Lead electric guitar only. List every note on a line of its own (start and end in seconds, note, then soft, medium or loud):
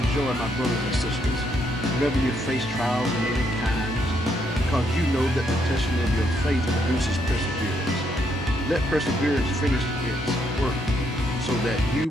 0.01 0.33 D5 medium
0.30 2.09 F#5 loud
2.49 2.78 A5 loud
2.76 3.69 B5 loud
3.69 3.98 A5 loud
3.98 4.53 F#5 medium
4.90 5.19 E5 medium
5.20 6.41 G#5 loud
6.41 6.99 F#5 loud
7.00 7.62 A5 loud
7.62 7.91 G#5 loud
7.89 8.19 B5 loud
8.18 8.46 A5 loud
8.48 9.06 A5 medium
9.06 9.37 G#5 loud
9.37 9.65 A5 loud
9.66 10.23 F#5 medium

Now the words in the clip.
joy, my brothers and sisters, whenever you face trials in many kinds, because you know that the testing of your faith produces perseverance. Let perseverance finish its work, so that you